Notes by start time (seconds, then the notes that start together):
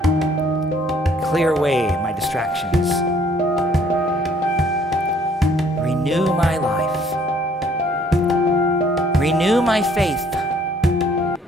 Already playing: G5
0.04 D#3 D#4, cajon bass, cajon slap
0.21 G5, cajon slap
0.38 D#5
0.55 cajon slap
0.71 C5
0.89 G5, cajon slap
1.06 cajon bass, cajon slap
1.23 C5 G5
1.40 D#5, cajon slap
1.56 cajon slap
1.72 G5
1.89 G5, cajon bass, cajon slap
2.22 G5, cajon slap
2.39 F5, cajon slap
2.72 F3 F4, cajon bass
2.90 G5, cajon slap
3.07 F5
3.40 D#5
3.57 G5, cajon slap
3.74 cajon bass
3.90 D#5 G5, cajon slap
4.08 G5
4.25 cajon slap
4.42 G5
4.59 G5, cajon bass
4.92 G5, cajon slap
5.09 G5, cajon slap
5.25 cajon slap
5.42 D#3 D#4, cajon bass
5.59 cajon slap
5.77 D#5
6.11 C5
6.26 G5, cajon slap
6.43 cajon bass
6.61 C5 G5, cajon slap
6.79 D#5
6.94 cajon slap
7.12 G5
7.28 G5
7.62 G5, cajon slap
7.79 F5, cajon slap
7.96 cajon slap
8.11 F3 F4, cajon bass
8.30 G5, cajon slap
8.47 F5
8.81 D#5
8.97 G5, cajon slap
9.15 cajon bass
9.31 D#5 G5, cajon slap
9.49 G5
9.66 cajon slap
9.83 G5
9.99 G5, cajon bass
10.33 G5, cajon slap
10.50 G5, cajon slap
10.67 cajon slap
10.83 F3 F4, cajon bass
11.01 G5, cajon slap
11.17 F5, cajon slap